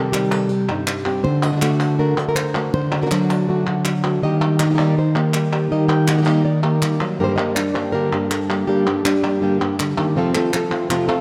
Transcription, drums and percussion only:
0.14 clap
0.32 clap
0.69 clap
0.87 clap
1.05 clap
1.43 clap
1.62 clap
1.80 clap
2.36 clap
2.55 clap
3.11 clap
3.30 clap
3.85 clap
4.04 clap
4.42 clap
4.59 clap
5.15 clap
5.34 clap
5.53 clap
6.08 clap
6.26 clap
6.63 clap
6.82 clap
7.00 clap
7.56 clap
7.76 clap
8.31 clap
8.50 clap
9.05 clap
9.24 clap
9.61 clap
9.79 clap
9.98 clap
10.35 clap
10.53 clap
10.72 clap
10.90 clap
11.09 clap

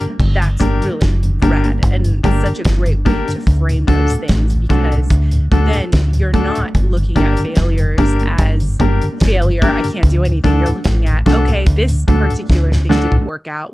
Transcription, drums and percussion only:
0.01 closed hi-hat
0.20 kick, crash
0.42 closed hi-hat
0.61 kick, closed hi-hat
0.82 closed hi-hat
1.01 kick, snare, closed hi-hat
1.23 closed hi-hat
1.42 kick, closed hi-hat
1.64 closed hi-hat
1.83 kick, closed hi-hat
2.04 closed hi-hat
2.24 kick, closed hi-hat
2.46 closed hi-hat
2.65 kick, snare, closed hi-hat
2.86 closed hi-hat
3.06 kick, closed hi-hat
3.28 closed hi-hat
3.47 kick, closed hi-hat
3.69 closed hi-hat
3.88 kick, closed hi-hat
4.10 closed hi-hat
4.28 kick, snare, closed hi-hat
4.50 closed hi-hat
4.70 kick, closed hi-hat
4.92 closed hi-hat
5.10 kick, closed hi-hat
5.31 closed hi-hat
5.52 kick, closed hi-hat
5.73 closed hi-hat
5.92 kick, snare, closed hi-hat
6.13 closed hi-hat
6.34 kick, closed hi-hat
6.55 closed hi-hat
6.75 kick, closed hi-hat
6.97 closed hi-hat
7.16 kick, closed hi-hat
7.37 closed hi-hat
7.55 kick, snare, closed hi-hat
7.78 closed hi-hat
7.98 kick, closed hi-hat
8.19 closed hi-hat
8.38 kick, closed hi-hat
8.60 closed hi-hat
8.80 kick, closed hi-hat
9.02 closed hi-hat
9.20 kick, snare, closed hi-hat
9.42 closed hi-hat
9.62 kick, closed hi-hat
9.84 closed hi-hat
10.03 kick, closed hi-hat
10.25 closed hi-hat
10.44 kick, closed hi-hat
10.66 closed hi-hat
10.84 kick, snare, closed hi-hat
11.06 closed hi-hat
11.26 kick, snare, closed hi-hat
11.48 closed hi-hat
11.66 kick, closed hi-hat
11.88 closed hi-hat
12.08 kick, closed hi-hat
12.30 closed hi-hat
12.50 kick, snare
12.72 snare
12.91 snare
13.12 floor tom

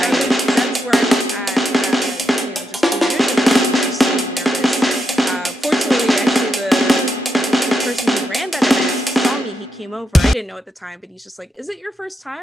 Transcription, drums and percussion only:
0.03 closed hi-hat
0.12 snare
0.21 closed hi-hat
0.30 snare
0.39 closed hi-hat
0.48 snare
0.57 snare, closed hi-hat
0.75 closed hi-hat
0.93 snare, closed hi-hat
1.02 snare
1.11 snare, closed hi-hat
1.20 closed hi-hat
1.29 closed hi-hat
1.47 closed hi-hat
1.57 snare
1.66 closed hi-hat
1.75 snare
1.84 closed hi-hat
1.93 snare
2.02 open hi-hat
2.20 closed hi-hat
2.29 snare
2.38 closed hi-hat
2.56 closed hi-hat
2.74 closed hi-hat
2.83 snare
2.92 closed hi-hat
3.01 snare
3.10 closed hi-hat
3.19 snare
3.28 closed hi-hat
3.37 snare
3.46 snare, closed hi-hat
3.51 snare, closed hi-hat
3.55 snare, closed hi-hat
3.65 closed hi-hat
3.74 snare
3.83 closed hi-hat
4.01 snare, closed hi-hat
4.19 closed hi-hat
4.37 closed hi-hat
4.46 snare
4.55 closed hi-hat
4.64 snare
4.73 closed hi-hat
4.82 snare
4.91 open hi-hat
5.09 closed hi-hat
5.18 snare
5.27 closed hi-hat
5.45 closed hi-hat
5.63 closed hi-hat
5.72 snare
5.81 closed hi-hat
5.91 snare
5.99 closed hi-hat
6.09 snare
6.18 closed hi-hat
6.27 snare
6.36 snare, closed hi-hat
6.54 closed hi-hat
6.72 snare, closed hi-hat
6.81 snare
6.90 snare, closed hi-hat
6.99 closed hi-hat
7.08 closed hi-hat
7.26 closed hi-hat
7.35 snare
7.44 closed hi-hat
7.53 snare
7.62 closed hi-hat
7.71 snare
7.80 open hi-hat
7.98 closed hi-hat
8.07 snare
8.16 closed hi-hat
8.35 closed hi-hat
8.53 closed hi-hat
8.62 snare
8.71 snare, closed hi-hat
8.80 snare
8.89 open hi-hat
9.07 closed hi-hat
9.16 snare
9.25 snare, closed hi-hat
10.15 kick, closed hi-hat, crash
10.24 snare

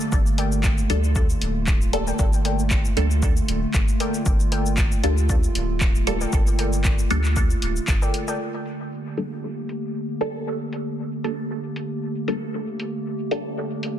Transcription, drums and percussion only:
0.00 cabasa
0.12 kick, cabasa
0.26 cabasa
0.38 closed hi-hat
0.52 cabasa
0.64 kick, clap, cabasa
0.78 cabasa
0.90 closed hi-hat
1.04 cabasa
1.16 kick, cabasa
1.30 cabasa
1.42 closed hi-hat
1.67 kick, clap, cabasa
1.81 cabasa
1.93 closed hi-hat
2.07 cabasa
2.19 kick, cabasa
2.33 cabasa
2.45 closed hi-hat
2.59 cabasa
2.71 kick, clap, cabasa
2.85 cabasa
2.97 closed hi-hat
3.11 cabasa
3.23 kick, cabasa
3.37 cabasa
3.48 closed hi-hat
3.74 kick, clap, cabasa
3.88 cabasa
4.00 closed hi-hat
4.14 cabasa
4.26 kick, cabasa
4.40 cabasa
4.52 closed hi-hat
4.66 cabasa
4.78 kick, clap, cabasa
4.92 cabasa
5.04 closed hi-hat
5.18 cabasa
5.29 kick, cabasa
5.43 cabasa
5.55 closed hi-hat
5.81 kick, clap, cabasa
5.95 cabasa
6.07 closed hi-hat
6.21 cabasa
6.33 kick, cabasa
6.47 cabasa
6.59 closed hi-hat
6.73 cabasa
6.85 kick, clap, cabasa
6.99 cabasa
7.11 closed hi-hat
7.24 clap, cabasa
7.36 kick, cabasa
7.50 cabasa
7.62 closed hi-hat
7.76 cabasa
7.88 kick, clap, cabasa
8.02 cabasa
8.14 closed hi-hat
8.28 cabasa
8.66 closed hi-hat
9.17 closed hi-hat
9.69 closed hi-hat
10.21 closed hi-hat
10.73 closed hi-hat
11.24 closed hi-hat
11.76 closed hi-hat
12.28 closed hi-hat
12.80 closed hi-hat
13.31 closed hi-hat
13.83 closed hi-hat

